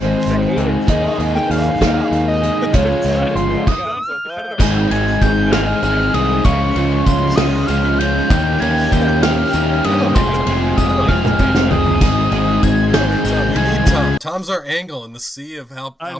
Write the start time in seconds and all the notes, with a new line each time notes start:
Already playing: G#1 G#2 D#3 G#3 C4 D#4 G#4 C5
0.00 G#2
0.26 G#1, closed hi-hat
0.56 C#2 G#2 D#3 G#3 C4 D#4 G#4, closed hi-hat
0.87 D#2 D#3 A#3 D#4 D#5, kick, closed hi-hat
0.91 G#4
1.19 D#2, closed hi-hat
1.35 G5
1.50 D#2 F5, closed hi-hat
1.80 D#2 D#3 A#3 D#4 G#4, kick, snare, closed hi-hat
2.12 D#2, closed hi-hat
2.28 D#5
2.42 D#3 A#3 D#4 G#4, closed hi-hat
2.73 C#2 C#3 F3 G#3 C#4 F4 C#5, kick, closed hi-hat
3.05 C#2, closed hi-hat
3.35 G1 C6, closed hi-hat
3.67 D#6, kick, crash
3.97 F6
4.29 G6
4.59 G#1 G#2 D#3 G#3 C4 D#4 G#4 G#5 C6, kick, crash, tambourine
4.90 G#1 G#2 D#3 G#3 C4 D#4 G#4 G#6, ride, tambourine
5.22 G#1 G6, kick, ride, tambourine
5.52 G#2 D#3 G#3 C4 D#4 G#4 F6, snare, ride
5.82 G#1 G#2 D#3 G#3 C4 D#4 G#4 F6, ride, tambourine
6.13 C2 G#2 D#3 G#3 C4 D#4 G#4 D#6, ride
6.44 C#2 C#3 F3 G#3 C#4 F4 C#5 F5 C#6, kick, ride, tambourine
6.75 C#2 C#3 F3 G#3 C#4 F4, ride, tambourine
7.06 C#2 C6, kick, ride, tambourine
7.35 C#2 C#3 F3 G#3 C#4 F4 D#6, snare, ride
7.66 C#2 C#3 F3 G#3 C#4 F4 F6, ride, tambourine
7.98 C#3 F3 G#3 C#4 F4 G6, ride
8.30 D#2 D#3 A#3 C#4 G4 D#5, kick, ride, tambourine
8.60 D#2 D#3 A#3 C#4 G4 G#6, ride, tambourine
8.92 D#2 G6, kick, ride, tambourine
9.23 D#3 A#3 C#4 G4 F6, snare, ride
9.53 D#2 D#3 A#3 C#4 G4, ride, tambourine
9.84 G2 D#3 A#3 C#4 G4 D#6, ride
10.14 F1 F2 C3 F3 G#3 C4 G#4 F5 C6 D#6, kick, ride, tambourine
10.31 tambourine
10.46 F1 F2 C3 F3 G#3 C4 G#4, ride, tambourine
10.77 F1 D#6, kick, ride, tambourine
11.08 F1 F2 C3 F3 G#3 C4 G#4 F6, kick, tambourine
11.25 high tom
11.38 F1 F2 C3 F3 G#3 C4 G#4 F6, kick, tambourine
11.55 snare
11.70 F2 C3 F3 G#3 C4 G#4 D#6, floor tom, tambourine
11.86 floor tom, tambourine
12.00 G#1 G#2 D#3 G#3 C4 D#4 G#4 G#5 C6, kick, crash, ride, tambourine
12.31 G#1 G#2 D#3 G#3 C4 D#4 G#4, ride, tambourine
12.63 G#1 G#6, kick, ride, tambourine
12.93 G#2 D#3 G#3 C4 D#4 G#4 G6, snare, ride
13.24 G#1 G#2 D#3 G#3 C4 D#4 G#4 G6, ride, tambourine
13.55 C2 G#2 D#3 G#3 C4 D#4 G#4 G#6, ride
13.86 C#2 C#3 G#3 C#4 F4 G#4 C#5 F5 C#6, kick, ride, tambourine